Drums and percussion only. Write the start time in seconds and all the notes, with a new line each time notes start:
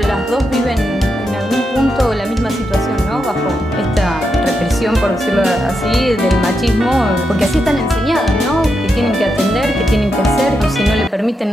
0.03 kick, closed hi-hat
0.27 closed hi-hat
0.40 kick
0.53 snare, closed hi-hat
0.77 kick, closed hi-hat
1.01 kick, closed hi-hat
1.27 closed hi-hat
1.39 snare
1.51 snare, closed hi-hat
1.75 snare, closed hi-hat
1.88 snare
2.00 kick, closed hi-hat
2.25 closed hi-hat
2.37 kick
2.50 snare, closed hi-hat
2.74 kick, closed hi-hat
2.98 kick, closed hi-hat
3.23 closed hi-hat
3.36 snare
3.48 snare
3.60 high tom
3.72 mid tom
3.84 floor tom
3.96 kick, crash
4.21 closed hi-hat, tambourine
4.34 kick
4.46 snare, closed hi-hat, tambourine
4.70 kick, closed hi-hat, tambourine
4.95 kick, closed hi-hat, tambourine
5.20 closed hi-hat, tambourine
5.44 snare, closed hi-hat, tambourine
5.69 closed hi-hat
5.82 snare
5.93 kick, closed hi-hat, tambourine
6.19 closed hi-hat, tambourine
6.31 kick
6.43 snare, closed hi-hat, tambourine
6.67 kick, closed hi-hat, tambourine
6.91 closed hi-hat, tambourine
7.17 closed hi-hat, tambourine
7.30 snare
7.41 snare, closed hi-hat, tambourine
7.54 kick
7.66 snare, closed hi-hat, tambourine
7.79 snare
7.90 kick, closed hi-hat, tambourine
8.15 closed hi-hat, tambourine
8.28 kick
8.40 snare, closed hi-hat, tambourine
8.64 kick, closed hi-hat, tambourine
8.88 kick, closed hi-hat, tambourine
9.14 closed hi-hat, tambourine
9.38 snare, closed hi-hat, tambourine
9.63 snare, closed hi-hat, tambourine
9.76 snare
9.88 kick, closed hi-hat
10.12 closed hi-hat, tambourine
10.25 kick
10.38 snare, closed hi-hat, tambourine
10.61 kick, closed hi-hat, tambourine
10.85 kick, closed hi-hat, tambourine